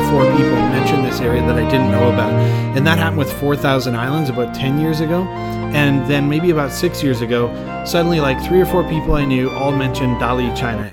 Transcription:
0.00 0.18 D2 medium
0.00 0.15 D3 medium
0.00 0.18 D3 medium
0.00 0.14 A#3 medium
0.00 0.14 D4 medium
0.00 0.15 D4 medium
0.00 0.15 F4 medium
0.00 0.18 A#4 medium
0.00 0.21 A#4 medium
0.00 0.19 A#5 loud
0.16 0.70 C2 medium
0.16 0.70 C3 medium
0.16 0.66 C3 medium
0.16 0.67 C4 medium
0.16 0.68 D#4 medium
0.16 0.70 D#4 medium
0.16 0.32 C5 loud
0.16 0.24 C6 loud
0.32 0.57 A#4 medium
0.32 0.58 A#4 medium
0.32 0.57 A#5 loud
0.57 0.70 G#4 medium
0.57 0.70 G#5 loud
0.66 1.18 G#3 medium
0.66 1.19 D4 medium
0.66 1.20 F4 medium
0.70 1.21 A#1 medium
0.70 1.18 A#2 medium
0.70 1.21 A#2 medium
0.70 1.22 G#3 medium
0.70 1.08 G4 medium
0.70 1.09 G4 medium
0.70 1.09 G5 medium
1.09 1.14 F4 medium
1.09 1.15 F4 medium
1.09 1.15 F5 medium
1.19 1.73 D#2 medium
1.19 1.73 D#3 medium
1.19 1.71 D#3 medium
1.19 3.11 G3 medium
1.19 2.26 A#3 medium
1.19 3.26 D#4 medium
1.19 3.01 D#4 medium
1.19 3.02 D#4 medium
1.19 3.01 D#5 loud
1.74 2.26 G2 medium
1.74 2.25 G3 medium
1.74 2.23 G3 medium
2.26 2.78 A#2 medium
2.26 2.78 A#3 medium
2.26 2.75 A#3 medium
2.78 3.30 G2 medium
2.78 3.29 G3 medium
2.78 3.26 G3 medium
3.19 3.31 C5 medium
3.30 5.32 A#1 soft
3.30 5.31 A#2 soft
3.30 7.36 F3 soft
3.30 7.36 F4 soft
3.30 5.32 A#4 soft
3.30 3.58 D5 medium
3.56 4.04 A#3 soft
3.56 4.04 F4 soft
3.56 3.83 D#5 medium
3.82 4.07 F5 soft
4.07 4.31 A#3 soft
4.07 4.31 F4 soft
4.07 4.32 G5 medium
4.33 4.41 F5 medium
4.58 5.06 A#3 soft
4.58 5.06 F4 soft
4.58 4.86 G5 medium
4.84 5.09 A5 medium
5.10 5.33 A#3 soft
5.10 5.33 F4 soft
5.10 5.37 A#5 medium
5.35 6.36 A1 soft
5.35 6.35 A2 soft
5.35 6.34 A2 soft
5.35 6.36 C5 soft
5.35 5.64 C6 medium
5.62 6.09 C4 soft
5.62 6.09 F4 soft
5.62 5.88 G5 medium
5.87 6.12 A5 medium
6.12 6.35 C4 soft
6.12 6.36 F4 soft
6.12 6.21 G5 medium
6.37 7.39 A#1 soft
6.37 7.38 A#2 soft
6.37 7.36 A#2 soft
6.37 7.41 A#4 soft
6.37 6.43 F5 medium
6.51 6.63 D#5 medium
6.63 7.11 A#3 soft
6.63 7.11 F4 soft
6.63 6.89 D5 medium
6.89 7.16 C5 medium
7.14 7.38 A#3 soft
7.14 7.38 F4 soft
7.14 7.28 A#4 medium
7.29 7.42 D5 medium
7.40 9.41 C2 soft
7.40 9.41 C3 soft
7.40 9.41 D#3 soft
7.40 9.41 C4 soft
7.40 10.82 G4 soft
7.40 7.66 D#5 medium
7.67 8.14 D#4 soft
7.67 8.14 C5 soft
7.67 7.92 F5 medium
7.93 8.17 G5 medium
8.18 8.41 D#4 soft
8.18 8.41 C5 soft
8.18 8.43 A5 medium
8.44 8.70 G5 medium
8.69 9.16 D#4 soft
8.69 9.16 C5 soft
8.69 8.93 A5 medium
8.94 9.02 A#5 medium
9.20 9.43 D#4 soft
9.20 9.43 C5 soft
9.20 9.28 C6 medium
9.45 10.45 B1 medium
9.45 10.45 B2 medium
9.45 10.43 B2 soft
9.45 10.82 G3 medium
9.45 10.45 D4 soft
9.45 9.69 D6 medium
9.70 10.18 G4 soft
9.70 10.18 D5 soft
9.70 9.78 A5 medium
9.96 10.22 B5 medium
10.21 10.45 G4 soft
10.21 10.45 D5 soft
10.21 10.49 A5 medium
10.46 10.82 C2 medium
10.46 10.82 C3 medium
10.46 10.82 C3 soft
10.46 10.82 C4 soft
10.46 10.62 G5 medium
10.61 10.73 F5 medium
10.72 10.82 G4 soft
10.72 10.82 C5 soft
10.72 10.82 D#5 medium

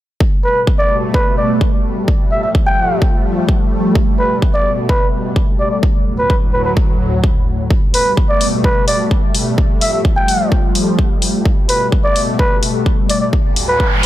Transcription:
0.20 2.06 B2 medium
0.20 5.79 G3 medium
0.20 2.06 A3 medium
0.20 kick loud
0.44 0.63 B4 medium
0.67 kick loud
0.79 0.98 D5 medium
1.14 1.33 B4 medium
1.14 kick loud
1.38 1.57 D5 medium
1.61 kick loud
2.08 3.94 F3 medium
2.08 5.79 A3 medium
2.08 kick loud
2.31 2.39 E5 medium
2.43 2.51 E5 medium
2.55 kick loud
2.67 3.02 G5 medium
3.02 kick loud
3.49 kick loud
3.95 5.81 B2 medium
3.95 kick loud
4.19 4.38 B4 medium
4.42 kick loud
4.54 4.73 D5 medium
4.89 5.08 B4 medium
4.89 kick loud
5.36 kick loud
5.60 5.67 D5 medium
5.71 5.79 D5 medium
5.83 7.69 D2 medium
5.83 7.69 A2 medium
5.83 7.69 F#3 medium
5.83 kick loud
6.18 6.37 B4 medium
6.30 kick loud
6.53 6.61 B4 medium
6.65 6.73 B4 medium
6.77 kick loud
7.24 kick loud
7.70 9.56 B2 medium
7.70 13.29 G3 medium
7.70 11.42 A3 medium
7.70 kick loud
7.94 8.13 B4 medium
7.94 open hi-hat medium
8.17 kick loud
8.29 8.48 D5 medium
8.41 open hi-hat medium
8.64 8.83 B4 medium
8.64 kick loud
8.88 9.07 D5 medium
8.88 open hi-hat medium
9.11 kick loud
9.35 open hi-hat medium
9.58 11.44 F3 medium
9.58 kick loud
9.81 9.89 E5 medium
9.81 open hi-hat medium
9.93 10.01 E5 medium
10.05 kick loud
10.17 10.52 G5 medium
10.28 open hi-hat medium
10.52 kick loud
10.75 open hi-hat medium
10.99 kick loud
11.22 open hi-hat medium
11.45 13.31 B2 medium
11.45 13.31 A3 medium
11.45 kick loud
11.69 11.88 B4 medium
11.69 open hi-hat medium
11.92 kick loud
12.04 12.23 D5 medium
12.16 open hi-hat medium
12.39 12.58 B4 medium
12.39 kick loud
12.63 open hi-hat medium
12.86 kick loud
13.10 13.17 D5 medium
13.10 open hi-hat medium
13.21 13.29 D5 medium
13.33 14.05 D2 medium
13.33 14.05 A2 medium
13.33 14.05 F#3 medium
13.33 kick loud
13.33 noise sweep medium
13.56 open hi-hat medium
13.68 13.87 B4 medium
13.80 kick loud

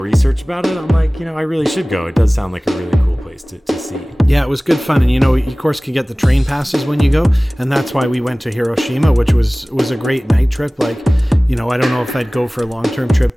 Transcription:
0.13 kick loud
0.64 snare loud
0.90 kick medium
1.66 snare loud
2.17 kick loud
2.67 snare loud
2.93 kick medium
3.69 snare loud
4.20 kick loud
4.71 snare loud
4.96 kick medium
5.22 kick loud
5.22 snare medium
6.23 kick loud
6.23 closed hi-hat medium
6.23 crash medium
6.49 closed hi-hat medium
6.61 closed hi-hat medium
6.74 snare loud
6.74 closed hi-hat medium
6.99 kick medium
6.99 closed hi-hat medium
7.12 closed hi-hat medium
7.25 kick medium
7.25 closed hi-hat medium
7.50 closed hi-hat medium
7.63 closed hi-hat medium
7.76 snare loud
7.76 closed hi-hat medium
8.01 closed hi-hat medium
8.14 closed hi-hat soft
8.27 closed hi-hat medium
8.52 closed hi-hat medium
8.65 closed hi-hat medium
8.78 snare loud
8.78 closed hi-hat medium
9.03 kick medium
9.03 closed hi-hat medium
9.16 closed hi-hat medium
9.28 kick medium
9.28 closed hi-hat medium
9.54 closed hi-hat medium
9.67 closed hi-hat medium
9.79 snare loud
9.79 closed hi-hat medium
10.05 closed hi-hat medium
10.17 closed hi-hat medium
10.30 kick loud
10.30 closed hi-hat medium
10.56 closed hi-hat medium
10.68 closed hi-hat medium
10.81 snare loud
10.81 closed hi-hat medium
11.06 kick medium
11.06 closed hi-hat medium
11.19 closed hi-hat medium
11.32 kick medium
11.32 closed hi-hat medium
11.57 closed hi-hat medium
11.70 closed hi-hat medium
11.83 snare loud
11.83 clap medium
11.83 closed hi-hat medium
12.08 closed hi-hat medium
12.21 closed hi-hat soft
12.34 closed hi-hat medium
12.59 closed hi-hat medium
12.72 closed hi-hat medium
12.84 snare loud
12.84 closed hi-hat medium
13.10 kick medium
13.10 closed hi-hat medium
13.23 closed hi-hat medium

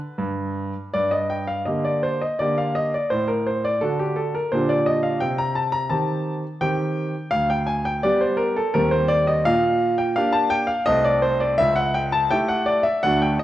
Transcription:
0.00 0.18 B4 medium
0.18 0.71 G2 medium
0.94 1.66 G2 soft
0.94 1.12 D5 medium
1.11 1.30 D#5 medium
1.30 1.49 G5 medium
1.47 1.67 F5 medium
1.65 2.18 D3 soft
1.65 2.19 A#3 soft
1.65 2.19 G4 soft
1.65 1.85 D#5 medium
1.85 2.03 D5 medium
2.03 2.21 C5 medium
2.21 2.39 D#5 medium
2.39 2.91 D3 soft
2.39 2.92 A#3 soft
2.39 2.92 G4 soft
2.39 2.57 D5 medium
2.58 2.75 F5 medium
2.75 2.93 D#5 medium
2.94 3.12 D5 medium
3.10 3.81 A2 medium
3.10 3.29 C5 medium
3.28 3.46 A#4 medium
3.47 3.65 C5 medium
3.65 3.82 D5 medium
3.81 4.33 D3 soft
3.81 4.34 D4 soft
3.81 4.34 F#4 soft
3.81 4.00 A4 medium
4.00 4.17 G4 medium
4.16 4.34 A4 medium
4.35 4.53 A#4 medium
4.52 5.21 A#2 medium
4.52 5.20 D3 soft
4.52 5.20 D4 soft
4.52 5.20 G4 soft
4.52 4.70 C5 medium
4.69 4.88 D5 medium
4.86 5.05 D#5 medium
5.03 5.22 F5 medium
5.20 5.91 C3 medium
5.20 5.40 G5 medium
5.38 5.57 A#5 medium
5.55 5.75 A5 medium
5.72 5.92 A#5 medium
5.90 6.42 D#3 soft
5.90 6.42 C4 soft
5.90 6.43 G4 soft
5.90 6.33 A5 medium
6.61 7.13 D#3 soft
6.61 7.13 C4 soft
6.61 7.14 G4 soft
6.61 7.33 G5 medium
7.31 8.02 D2 medium
7.31 7.50 F5 medium
7.50 7.69 G5 medium
7.67 7.86 G#5 medium
7.85 8.04 G5 medium
8.03 8.55 G3 soft
8.03 8.55 B3 soft
8.03 8.56 G4 soft
8.03 8.22 D5 medium
8.21 8.40 C5 medium
8.37 8.56 A#4 medium
8.56 8.75 A4 medium
8.74 9.44 D#2 medium
8.74 9.42 G3 soft
8.74 9.43 C4 soft
8.74 9.43 G4 soft
8.74 8.93 A#4 medium
8.91 9.10 C5 medium
9.08 9.28 D5 medium
9.27 9.46 D#5 medium
9.45 10.15 A#2 medium
9.45 9.99 F5 loud
9.98 10.16 G5 medium
10.16 10.68 A#3 soft
10.16 10.68 D4 soft
10.16 10.69 G4 medium
10.16 10.34 F5 medium
10.32 10.51 A5 medium
10.50 10.69 G5 loud
10.67 10.86 F5 medium
10.86 11.57 C2 medium
10.86 11.54 A3 soft
10.86 11.55 C4 soft
10.86 11.55 A4 soft
10.86 11.05 D#5 loud
11.04 11.23 D5 medium
11.22 11.41 C5 medium
11.40 11.59 D5 medium
11.58 12.29 C#2 medium
11.58 11.76 E5 loud
11.75 11.94 F#5 medium
11.94 12.13 G5 medium
12.12 12.31 A5 medium
12.30 12.83 A3 soft
12.30 12.83 E4 soft
12.30 12.83 G4 medium
12.30 12.49 G5 medium
12.48 12.67 F#5 medium
12.66 12.84 D5 medium
12.83 13.02 E5 medium
13.03 13.44 D2 medium
13.03 13.44 A3 soft
13.03 13.44 D4 soft
13.03 13.44 F#4 soft
13.03 13.21 F#5 loud
13.22 13.39 G5 medium
13.39 13.44 D#5 medium

